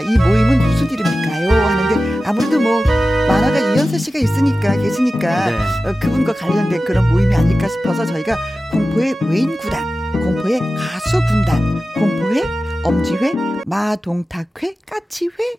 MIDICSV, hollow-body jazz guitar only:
0, 0, Header, 1, 2, 480
1, 0, Start_track
1, 0, Key_signature, 5, "minor"
1, 0, Tempo, 454545
1, 163, Time_signature, 3, 2, 24, 8
1, 14396, End_track
2, 0, Start_track
2, 0, Title_t, "Hollow-body jazz guitar"
2, 0, Program_c, 0, 26
2, 632, Note_on_c, 0, 52, 72
2, 633, Note_on_c, 0, 58, 57
2, 637, Note_on_c, 0, 64, 73
2, 646, Note_on_c, 0, 61, 61
2, 886, Note_off_c, 0, 58, 0
2, 887, Note_off_c, 0, 52, 0
2, 889, Note_off_c, 0, 64, 0
2, 894, Note_off_c, 0, 61, 0
2, 1111, Note_on_c, 0, 52, 54
2, 1116, Note_on_c, 0, 58, 47
2, 1120, Note_on_c, 0, 61, 57
2, 1121, Note_on_c, 0, 64, 58
2, 1365, Note_off_c, 0, 52, 0
2, 1368, Note_off_c, 0, 58, 0
2, 1368, Note_off_c, 0, 61, 0
2, 1370, Note_off_c, 0, 64, 0
2, 2064, Note_on_c, 0, 61, 69
2, 2068, Note_on_c, 0, 63, 80
2, 2073, Note_on_c, 0, 55, 74
2, 2073, Note_on_c, 0, 58, 65
2, 2317, Note_off_c, 0, 63, 0
2, 2318, Note_off_c, 0, 55, 0
2, 2318, Note_off_c, 0, 61, 0
2, 2321, Note_off_c, 0, 58, 0
2, 2515, Note_on_c, 0, 58, 56
2, 2519, Note_on_c, 0, 55, 67
2, 2521, Note_on_c, 0, 61, 49
2, 2528, Note_on_c, 0, 63, 72
2, 2781, Note_off_c, 0, 58, 0
2, 2782, Note_off_c, 0, 55, 0
2, 2783, Note_off_c, 0, 61, 0
2, 2787, Note_off_c, 0, 63, 0
2, 3493, Note_on_c, 0, 56, 69
2, 3493, Note_on_c, 0, 59, 60
2, 3500, Note_on_c, 0, 51, 74
2, 3503, Note_on_c, 0, 63, 83
2, 3753, Note_off_c, 0, 59, 0
2, 3754, Note_off_c, 0, 56, 0
2, 3757, Note_off_c, 0, 51, 0
2, 3758, Note_off_c, 0, 63, 0
2, 3960, Note_on_c, 0, 51, 70
2, 3964, Note_on_c, 0, 56, 54
2, 3968, Note_on_c, 0, 63, 56
2, 3970, Note_on_c, 0, 59, 52
2, 4233, Note_off_c, 0, 51, 0
2, 4235, Note_off_c, 0, 56, 0
2, 4236, Note_off_c, 0, 63, 0
2, 4238, Note_off_c, 0, 59, 0
2, 4945, Note_on_c, 0, 51, 61
2, 4947, Note_on_c, 0, 56, 63
2, 4953, Note_on_c, 0, 59, 64
2, 4954, Note_on_c, 0, 63, 73
2, 5205, Note_off_c, 0, 51, 0
2, 5205, Note_off_c, 0, 56, 0
2, 5207, Note_off_c, 0, 59, 0
2, 5209, Note_off_c, 0, 63, 0
2, 5422, Note_on_c, 0, 59, 48
2, 5429, Note_on_c, 0, 56, 47
2, 5437, Note_on_c, 0, 51, 51
2, 5438, Note_on_c, 0, 63, 60
2, 5683, Note_off_c, 0, 59, 0
2, 5687, Note_off_c, 0, 56, 0
2, 5689, Note_off_c, 0, 63, 0
2, 5690, Note_off_c, 0, 51, 0
2, 6367, Note_on_c, 0, 52, 67
2, 6371, Note_on_c, 0, 61, 56
2, 6376, Note_on_c, 0, 56, 68
2, 6382, Note_on_c, 0, 63, 63
2, 6630, Note_off_c, 0, 52, 0
2, 6630, Note_off_c, 0, 61, 0
2, 6634, Note_off_c, 0, 56, 0
2, 6635, Note_off_c, 0, 63, 0
2, 6846, Note_on_c, 0, 52, 58
2, 6849, Note_on_c, 0, 56, 50
2, 6855, Note_on_c, 0, 61, 42
2, 6855, Note_on_c, 0, 63, 68
2, 7109, Note_off_c, 0, 52, 0
2, 7109, Note_off_c, 0, 56, 0
2, 7110, Note_off_c, 0, 61, 0
2, 7112, Note_off_c, 0, 63, 0
2, 7789, Note_on_c, 0, 64, 72
2, 7793, Note_on_c, 0, 52, 74
2, 7800, Note_on_c, 0, 61, 66
2, 7804, Note_on_c, 0, 58, 59
2, 8060, Note_off_c, 0, 64, 0
2, 8062, Note_off_c, 0, 52, 0
2, 8065, Note_off_c, 0, 61, 0
2, 8068, Note_off_c, 0, 58, 0
2, 8285, Note_on_c, 0, 58, 49
2, 8287, Note_on_c, 0, 52, 47
2, 8290, Note_on_c, 0, 61, 50
2, 8295, Note_on_c, 0, 64, 52
2, 8548, Note_off_c, 0, 58, 0
2, 8550, Note_off_c, 0, 52, 0
2, 8551, Note_off_c, 0, 61, 0
2, 8553, Note_off_c, 0, 64, 0
2, 9217, Note_on_c, 0, 61, 68
2, 9220, Note_on_c, 0, 63, 75
2, 9223, Note_on_c, 0, 52, 64
2, 9225, Note_on_c, 0, 56, 67
2, 9499, Note_off_c, 0, 61, 0
2, 9499, Note_off_c, 0, 63, 0
2, 9502, Note_off_c, 0, 52, 0
2, 9502, Note_off_c, 0, 56, 0
2, 9726, Note_on_c, 0, 52, 50
2, 9732, Note_on_c, 0, 56, 42
2, 9733, Note_on_c, 0, 63, 54
2, 9735, Note_on_c, 0, 61, 39
2, 10001, Note_off_c, 0, 61, 0
2, 10002, Note_off_c, 0, 52, 0
2, 10002, Note_off_c, 0, 56, 0
2, 10003, Note_off_c, 0, 63, 0
2, 10708, Note_on_c, 0, 55, 59
2, 10713, Note_on_c, 0, 51, 61
2, 10714, Note_on_c, 0, 58, 63
2, 10719, Note_on_c, 0, 63, 63
2, 10975, Note_off_c, 0, 55, 0
2, 10977, Note_off_c, 0, 51, 0
2, 10977, Note_off_c, 0, 58, 0
2, 10980, Note_off_c, 0, 63, 0
2, 11196, Note_on_c, 0, 51, 54
2, 11196, Note_on_c, 0, 55, 42
2, 11202, Note_on_c, 0, 58, 45
2, 11209, Note_on_c, 0, 63, 49
2, 11460, Note_off_c, 0, 55, 0
2, 11461, Note_off_c, 0, 51, 0
2, 11463, Note_off_c, 0, 58, 0
2, 11467, Note_off_c, 0, 63, 0
2, 12164, Note_on_c, 0, 52, 71
2, 12169, Note_on_c, 0, 64, 69
2, 12172, Note_on_c, 0, 61, 59
2, 12174, Note_on_c, 0, 58, 55
2, 12423, Note_off_c, 0, 52, 0
2, 12424, Note_off_c, 0, 64, 0
2, 12426, Note_off_c, 0, 61, 0
2, 12427, Note_off_c, 0, 58, 0
2, 12629, Note_on_c, 0, 61, 49
2, 12637, Note_on_c, 0, 52, 51
2, 12637, Note_on_c, 0, 64, 55
2, 12643, Note_on_c, 0, 58, 47
2, 12892, Note_off_c, 0, 61, 0
2, 12894, Note_off_c, 0, 64, 0
2, 12896, Note_off_c, 0, 52, 0
2, 12899, Note_off_c, 0, 58, 0
2, 13613, Note_on_c, 0, 63, 76
2, 13619, Note_on_c, 0, 55, 64
2, 13620, Note_on_c, 0, 61, 63
2, 13622, Note_on_c, 0, 58, 66
2, 13861, Note_off_c, 0, 63, 0
2, 13864, Note_off_c, 0, 55, 0
2, 13865, Note_off_c, 0, 61, 0
2, 13866, Note_off_c, 0, 58, 0
2, 14078, Note_on_c, 0, 63, 60
2, 14079, Note_on_c, 0, 58, 52
2, 14081, Note_on_c, 0, 61, 46
2, 14085, Note_on_c, 0, 55, 54
2, 14333, Note_off_c, 0, 63, 0
2, 14334, Note_off_c, 0, 58, 0
2, 14335, Note_off_c, 0, 61, 0
2, 14336, Note_off_c, 0, 55, 0
2, 14396, End_track
0, 0, End_of_file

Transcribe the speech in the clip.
이 모임은 무슨 이름일까요? 하는데 아무래도 뭐 만화가 이현세 씨가 있으니까 계시니까 네. 어, 그분과 관련된 그런 모임이 아닐까 싶어서 저희가 공포의 외인 구단, 공포의 가수 군단, 공포회, 엄지회, 마동탁회, 까치회,